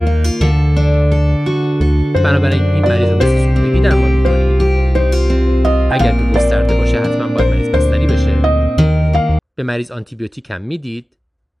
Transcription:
Already playing: D#2 D#3 A#3 A#4
0.07 D#4
0.24 F4
0.40 D2 D3 A4
0.77 D4
1.12 A4
1.46 F#4
1.80 D2 A4
2.15 F#2 F#4 C5
2.52 D4
2.83 F#4 D5
3.02 A#4
3.20 C2 C3 G4 C5
3.56 C4
3.74 C2
3.91 G4
4.25 F4 C5
4.60 G4
4.95 D#4 C5
5.12 F4
5.30 C4
5.65 F4 D#5
5.91 G5
5.99 A#1 A#2 A#4 F5
6.34 C4 D5
6.69 A#4
7.04 D4
7.38 A#1 A#4 C5
7.73 D2 D4 C5
8.09 C4
8.44 D#5
8.77 D#2 D#3 A#4
9.13 A#3 F5
9.29 D#2

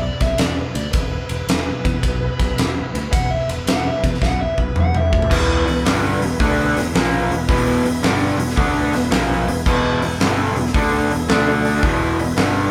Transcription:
Already playing: E4 G#4 B4
0.01 D5
0.21 B1 E5, kick, snare, ride
0.38 E1 D5, snare, ride
0.56 B4
0.74 D2 D5, ride
0.92 E1 B3 E4 G#4 B4, kick, ride
1.12 B4
1.29 E1, ride
1.47 E1, snare, ride
1.85 E2, kick, ride
2.03 B1, kick, ride
2.40 B1, kick, snare, ride
2.58 E1, snare, ride
2.94 D2, ride
3.12 E1 F#5, kick, ride
3.31 E5
3.48 E1 B4, ride
3.66 E1 F#5, snare, ride
3.88 E5
4.04 E2 B4, kick, ride
4.14 snare
4.22 B1 F#5, kick, snare
4.41 E5
4.58 B1 B4, kick
4.75 E1, mid tom
4.80 F#5
4.95 E5, mid tom
4.99 A3 B3
5.06 C4 D4
5.11 D2 E4 F4, kick
5.16 G4 A4
5.22 B4 C5, floor tom
5.28 E1 E2 B2 E3 B3 E4 G#4 B4 D5, kick, crash
5.67 E1 E2 B2, open hi-hat
5.85 G1 G2 D3 G3, snare, open hi-hat
6.21 E1 E2 B2, open hi-hat
6.40 D2 D3 A3 D4, kick, open hi-hat
6.75 E1 E2 B2, snare, open hi-hat
6.94 A#1 A#2 F3 A#3, snare, open hi-hat
7.30 E1 E2 B2, open hi-hat
7.48 E1 E2 B2 E3, kick, open hi-hat
7.84 E1 E2 B2, open hi-hat
8.02 G1 G2 D3 G3, snare, open hi-hat
8.38 E1 E2 B2, open hi-hat
8.49 snare
8.56 D2 D3 A3 D4, kick, open hi-hat
8.93 E1 E2 B2, snare, open hi-hat
9.11 A#1 A#2 F3 A#3, snare, open hi-hat
9.47 E1 E2 B2, open hi-hat
9.66 E1 E2 B2 E3 B3 E4 G#4, kick, crash
10.02 E1 E2 B2, open hi-hat
10.19 G1 G2 D3 G3, snare, open hi-hat
10.55 E1 E2 B2, open hi-hat
10.66 snare
10.74 D2 D3 A3 D4, kick, open hi-hat
11.10 E1 E2 B2, open hi-hat
11.28 D2 D3 A3 D4 A4 D5, snare, open hi-hat
11.65 open hi-hat
11.83 E1 E2 B2 E3 B3 E4 G#4 B4, kick, open hi-hat
12.19 E1 E2 B2, open hi-hat
12.37 G1 G2 D3 G3, snare, open hi-hat

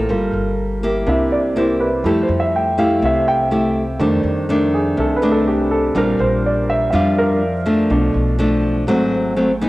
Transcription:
Already playing: F3 A#3 C4 E4 F4 G4 A4 A#4
0.09 G1 G3 A#3 F4
0.33 G1
0.83 A#3 E4 G4
1.06 C2 C3 A#3 D4 E4 E5
1.32 D5
1.56 A#3 E4 G4 C5
1.80 B4
2.03 F2 F3 G3 A3 E4 G4 A4
2.23 C5
2.29 F2
2.40 E5
2.56 G5
2.78 A3 E4 G4 F5
3.02 C2 C3 E5
3.28 G5
3.51 A3 E4 G4
3.99 F2 D#3 G3 A3 D4
4.24 F2
4.49 D#3 A3 D4
4.74 G#4
4.97 C2 C3 A4
5.16 B4
5.22 D#3 A3 D4
5.32 A4
5.48 G4
5.71 A4
5.95 A#1 A#2 G3 C4 D4 F4 A#4
6.19 A#1 C5
6.46 D5
6.70 E5
6.90 F2 F3 G3 D4 F4 E5
6.95 F5
7.18 A#4
7.66 F3 A3 D4
7.90 B1 B2 F3 A3 D4
8.14 B1
8.39 F3 A3 D4
8.87 G#1 G#2 F#3 A3 C4
9.36 F#3 A3 C4
9.61 E3 B3 D#4

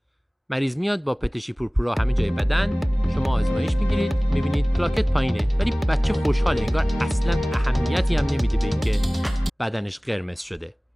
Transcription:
1.97 F3 G#3 C4 G4 C5, kick, closed hi-hat
2.07 closed hi-hat
2.18 F2, closed hi-hat
2.29 F2, closed hi-hat
2.39 kick, closed hi-hat
2.50 closed hi-hat
2.61 F2, closed hi-hat
2.72 F2, closed hi-hat
2.82 kick, closed hi-hat
2.93 closed hi-hat
3.04 F2, closed hi-hat
3.14 F1, closed hi-hat
3.25 kick, closed hi-hat
3.36 F2, closed hi-hat
3.47 closed hi-hat
3.57 F2, closed hi-hat
3.68 kick, closed hi-hat
3.79 closed hi-hat
3.89 F2, closed hi-hat
4.00 F2, closed hi-hat
4.11 kick, closed hi-hat
4.22 closed hi-hat
4.32 F2, closed hi-hat
4.43 F2, closed hi-hat
4.54 kick, closed hi-hat
4.64 closed hi-hat
4.75 F2, closed hi-hat
4.86 F1, closed hi-hat
4.97 kick, closed hi-hat
5.07 F2, closed hi-hat
5.18 closed hi-hat
5.29 F2, closed hi-hat
5.39 D#3 G3 A#3 A#4, kick, closed hi-hat
5.50 closed hi-hat
5.61 D#2, closed hi-hat
5.72 D#2, closed hi-hat
5.82 kick, closed hi-hat
5.93 closed hi-hat
6.04 D#2, closed hi-hat
6.14 D#2, closed hi-hat
6.25 kick, closed hi-hat
6.36 closed hi-hat
6.46 D#2, closed hi-hat
6.57 D#1, closed hi-hat
6.68 kick, closed hi-hat
6.79 D#2, closed hi-hat
6.89 closed hi-hat
7.00 D#2, closed hi-hat
7.11 kick, closed hi-hat
7.22 closed hi-hat
7.32 D#2, closed hi-hat
7.43 D#2, closed hi-hat
7.54 kick, closed hi-hat
7.64 closed hi-hat
7.75 D#2, closed hi-hat
7.86 D#2, closed hi-hat
7.97 kick, closed hi-hat
8.07 closed hi-hat
8.18 D#2, closed hi-hat
8.29 D#2, closed hi-hat
8.39 kick, closed hi-hat
8.50 D#1, closed hi-hat
8.61 closed hi-hat
8.71 D#2, closed hi-hat
8.82 F3 G#3 C4 C5, kick, closed hi-hat, tambourine
8.93 closed hi-hat, tambourine
9.03 F2, closed hi-hat, tambourine
9.14 F2, closed hi-hat, tambourine
9.25 kick, clap, closed hi-hat, tambourine
9.36 closed hi-hat
9.46 F2, closed hi-hat, tambourine

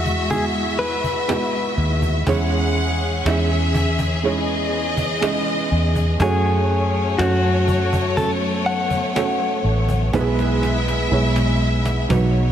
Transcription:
Already playing: E2 E3 G#3 B3 E4 F#4 G#4 E5
0.06 cajon bass
0.30 G#3 B3 E4 F#4 G#4, cajon bass
0.79 B4
1.04 cajon bass
1.28 G#3 B3 E4 F#4 G#4, cajon slap
1.78 D#2
2.02 cajon bass
2.27 E2 E3 G#3 C#4 E4 G#4 C#5 F#5, cajon bass
3.25 E2 G#3 C#4 E4 G#4 E5, cajon slap
3.74 cajon bass
3.99 cajon bass
4.23 G#3 B3 C#4 E4 G#4 C#5 D#5
4.97 cajon bass
5.21 G#3 C#4 E4 G#4 D#5, cajon slap
5.72 E2
5.95 cajon bass
6.20 F#2 F#3 A3 C#4 F#4 G#4 C#5, cajon bass
7.18 F#2 A3 C#4 F#4 A4 C#5, cajon slap
7.68 cajon bass
7.93 cajon bass
8.17 A3 B3 C#4 F#4 A4 C#5, cajon bass
8.66 F#5
8.90 cajon bass
9.15 A3 C#4 F#4 A4 C#5, cajon slap
9.64 A1
9.89 cajon bass
10.13 B1 B2 G#3 B3 E4 F#4 B4 E5, cajon bass, cajon slap
10.21 G#4
10.39 cajon slap
10.63 cajon slap
10.88 cajon slap
11.11 B1 G#3 B3 E4 G#4 C#5
11.36 cajon slap
11.86 cajon slap
12.09 B1 B2 F#3 B3 D#4 F#4 B4 C#5, cajon bass, cajon slap

